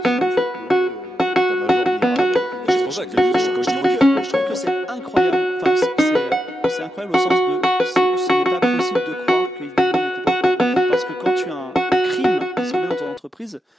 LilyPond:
\new Staff \with { instrumentName = "Five-string banjo" } { \time 4/4 \key b \major \tempo 4 = 91 b16 fis'16 b'8 fis'16 r8 fis'16 fis'8 fis'16 fis'16 b16 fis'16 b'8 | fis'16 r8 fis'16 fis'8 fis'16 fis'16 cis'16 fis'16 cis''8 fis'16 r8 fis'16 | fis'8 fis'16 b'16 dis'16 b'16 fis''8 b'16 r8 fis'16 fis'8 fis'16 b'16 | fis'8 fis'16 fis'16 b16 fis'16 b'8 fis'16 r8 fis'16 fis'8 fis'16 fis'16 |
b16 fis'16 b'8 fis'16 r8 fis'16 fis'8 fis'16 fis'16 b16 fis'16 b'8 | }